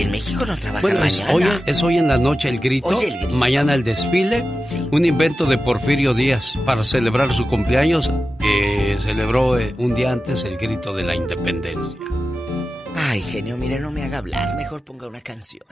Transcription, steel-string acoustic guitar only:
Already playing: D3 F3 C4 D4 A4
0.25 D3 F3 C4 D4 A4
0.63 D3 F3 C4 D4 A4
1.00 D3 F3 A#3 D4 G4
1.37 D3 F3 A#3 D4 G4
1.74 D3 F3 A#3 D4 G4
2.10 D3 F3 A#3 D4 G4
2.47 D3 F3 A#3 D4 G4
2.85 D3 F3 A#3 D4 G4
3.22 D3 F3 C4 D4 A4
3.59 D3 F3 C4 D4 A4
3.96 D3 F3 C4 D4 A4
4.33 D3 F3 C4 D4 A4
4.70 D3 F3 C4 D4 A4
5.06 D3 F3 C4 D4 A4
5.44 D3 F3 A#3 D4 A4
5.82 D3 F3 A#3 D4 A4
6.17 D3 F3 A#3 D4 A4
6.55 E3 G3 C#4 E4 A4
6.91 E3 G3 C#4 E4 A4
7.28 E3 G3 C#4 E4 A4
7.65 D3 F3 C4 D4 A4
8.03 D3 F3 C4 D4 A4
8.40 D3 F3 C4 D4 A4
8.78 E3 G3 C#4 E4 A4
9.15 E3 G3 C#4 E4 A4
9.52 E3 G3 C#4 E4 A4
9.89 D3 F3 C4 D4 A4
10.26 D3 F3 C4 D4 A4
10.62 D3 F3 C4 D4 A4
11.00 D3 F3 C4 D4 A4
11.37 D3 F3 C4 D4 A4
11.73 D3 F3 C4 D4 A4
12.11 D3 F3 C4 D4 A4
12.47 D3 F3 C4 D4 A4
12.85 D3 F3 C4 D4 A4
13.22 D3 F3 C4 D4 A4
13.60 D3 F3 C4 D4 A4
13.96 D3 F3 C4 D4 A4
14.33 D3 F3 A#3 D4 G4

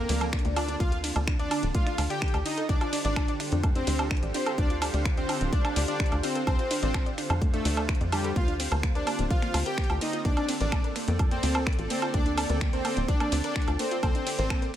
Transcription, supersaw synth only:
Already playing: A#3
0.56 D4
0.80 F4
1.39 D4
1.75 F4
2.10 G4
2.46 D#4
2.69 D4
3.05 D4
3.76 C4
4.34 C4
4.58 D4
5.17 C4
5.53 D4
5.88 D4
6.23 C4
6.47 C4
6.82 C4
7.53 A3
8.12 G3
8.36 F4
8.95 D4
9.31 F4
9.66 G4
10.01 D#4
10.25 D4
10.61 D4
11.32 C4
11.90 C4
12.14 D4
12.73 C4
13.09 D4
13.44 D4
13.80 C4
14.03 C4
14.39 C4

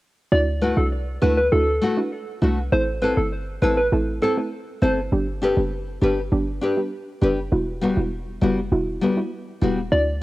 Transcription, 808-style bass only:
0.32 D2
0.77 C2
1.22 D2
1.52 D2
2.42 C2
2.72 A1
3.17 G1
3.62 A1
3.92 A1
4.82 G1
5.12 G1
5.57 F#1
6.02 G1
6.32 G1
7.22 F#1
7.52 E1
7.97 E1
8.42 F#1
8.72 E1
9.62 E1
9.92 D2

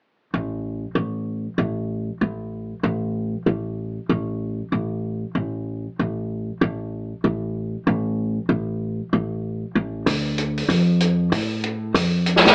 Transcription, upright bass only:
0.34 A1
0.95 A1
1.58 A1
2.21 A1
2.83 A1
3.46 A1
4.09 A1
4.72 A1
5.35 A1
5.99 A1
6.61 A1
7.24 A1
7.87 A1
8.49 A1
9.13 A1
9.75 A1
10.06 D2
10.68 F2
11.32 A2
11.94 F2
12.45 A2

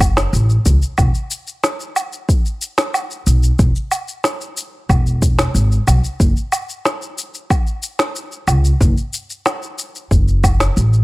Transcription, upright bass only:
Already playing: F#1
0.33 A1
0.66 C#2
0.98 E1
3.27 B1
3.59 E1
4.89 E1
5.54 G#1
5.88 B1
6.20 F#1
8.47 C#2
8.81 F#1
10.11 F#1
10.77 A1

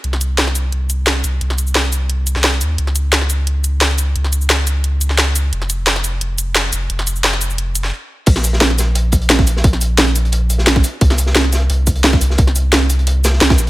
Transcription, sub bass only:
0.04 C2
0.73 C2
1.24 C2
1.41 C2
2.36 C2
2.61 D#2
2.78 C#2
4.16 C#2
5.53 F1
6.21 F1
6.73 F1
6.90 F1
8.27 A#1
9.64 A#1
11.01 C2
11.70 C2
12.21 C2
12.38 C2
13.41 C2
13.58 A#1

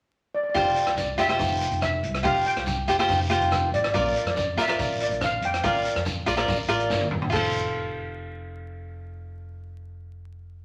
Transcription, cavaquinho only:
0.54 F4 G4 C5
1.18 F4 G4 C5
1.29 F4 G4 C5
2.23 F4 G4 C5
2.88 F4 G4 C5
2.99 F4 G4 C5
3.30 F4 G4 C5
3.94 F4 A#4 D5
4.57 F4 A#4 D5
4.68 F4 A#4 D5
5.63 F4 A#4 D5
6.26 F4 A#4 D5
6.37 F4 A#4 D5
6.69 F4 A#4 D5
7.30 F4 A4
7.36 C5

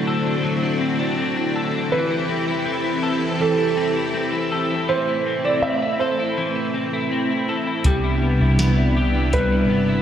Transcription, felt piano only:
Already playing: F#4
1.92 B4
3.41 A4
4.89 C5
5.45 D5
5.62 E5
5.99 C5
7.86 G4
9.33 B4

